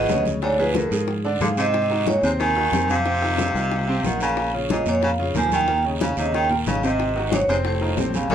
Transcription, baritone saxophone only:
Already playing: B2
0.42 G#2
0.59 G#2
0.76 F2
1.41 D3
1.57 C3
2.06 A#2
2.23 G#2
2.40 D#3
2.90 C3
4.05 D#3
4.22 C#3
4.70 A#2
4.87 A#2
5.04 C#3
5.37 F3
5.53 D#3
6.01 C#3
6.18 C3
6.35 D#3
6.66 C#3
6.84 C3
7.28 G#2
7.33 A#2
7.49 G#2
7.66 A2
8.14 C#3
8.30 A#2

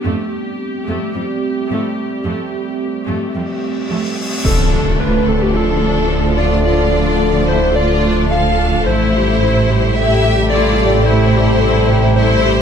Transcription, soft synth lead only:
4.46 A4
5.00 B4
5.29 A4
5.43 G4
5.57 A4
6.38 D5
6.65 D5
7.49 C5
7.76 D5
8.31 F5
8.86 C5
9.97 E5
10.50 D5
11.06 C5
12.16 C5

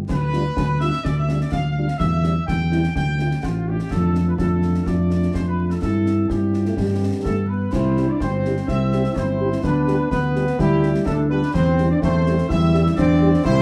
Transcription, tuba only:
0.10 D2
0.57 D2
1.05 D2
1.53 D2
2.01 E2
2.49 E2
2.96 D2
3.44 A1
3.91 F2
4.39 F2
4.87 F2
5.35 F2
5.82 G2
6.30 G2
6.77 G2
7.25 G2
7.72 C2
8.21 G1
8.68 C2
9.16 G1
9.63 D2
10.11 D2
10.59 D2
11.07 D2
11.55 E2
12.02 E2
12.50 E2
12.97 E2
13.45 C2

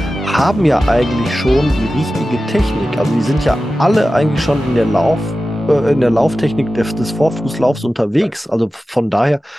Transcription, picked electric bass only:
Already playing: E2
0.15 G2
0.37 E2
0.59 C#2
0.82 D2
1.25 F#2
1.48 F#2
1.70 F#2
1.92 F#2
2.15 A2
2.36 A2
2.59 A2
2.81 B2
3.03 D3
3.26 D3
3.48 B2
3.70 D3
3.92 B2
4.15 A2
4.37 A1

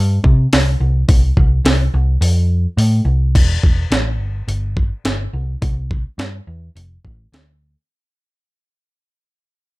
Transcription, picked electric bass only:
Already playing: G2
0.24 C3
0.53 C2
0.80 C2
1.08 C2
1.37 C2
1.65 C2
1.94 C2
2.21 F2
2.77 A2
3.05 C2
3.36 E1
3.63 E1
3.91 A1
4.20 G1
4.48 G1
5.05 G1
5.33 C2
5.62 C2
6.18 G2
6.47 E2
6.75 F1
7.05 A1
7.32 D2

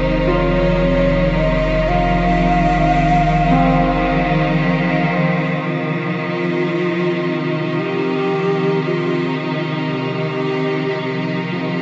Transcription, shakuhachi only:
Already playing: C5
0.31 C#5
1.38 D#5
1.89 F5
5.64 F4
7.79 G4
8.87 F4
9.93 G4

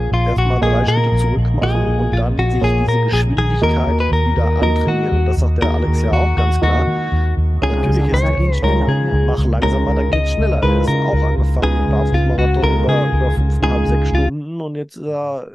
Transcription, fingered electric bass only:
0.12 A#1
0.36 A#1
0.62 A#1
0.87 A#2
1.12 A#1
1.37 A#1
1.62 A#1
1.87 A#1
2.12 A#1
2.37 A#1
2.62 A#1
2.87 A#2
3.12 A#1
3.37 A#1
3.62 D#2
3.87 D#2
4.12 D#2
4.37 D#2
4.61 D#2
4.87 D#3
5.12 D#2
5.37 D#2
5.62 D#2
5.87 D#2
6.12 D#2
6.37 D#2
6.62 D#2
6.87 D#3
7.12 D#2
7.37 D#2
7.62 C#2
7.88 C#2
8.12 C#2
8.38 C#2
8.62 C#2
8.87 C#3
9.12 C#2
9.38 C#2
9.63 C#2
9.87 C#2
10.13 C#2
10.38 C#2
10.63 C#2
10.88 C#3
11.13 C#2
11.37 C#2
11.63 C#2
11.88 C#2
12.12 C#2
12.38 C#2
12.63 C#2
12.87 C#3
13.12 C#2
13.37 C#2
13.62 C#2
13.87 C#2
14.12 C#2

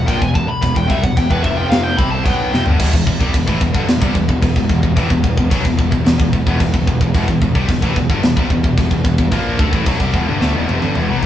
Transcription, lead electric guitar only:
0.08 G5
0.22 G#5
0.35 A5
0.49 B5
0.62 B5
0.77 G5
0.91 E5
1.03 F#5
1.18 G5
1.31 B4
1.43 E5
1.57 G5
1.70 F5
1.83 G5
1.97 B5
2.11 A5
2.24 G5

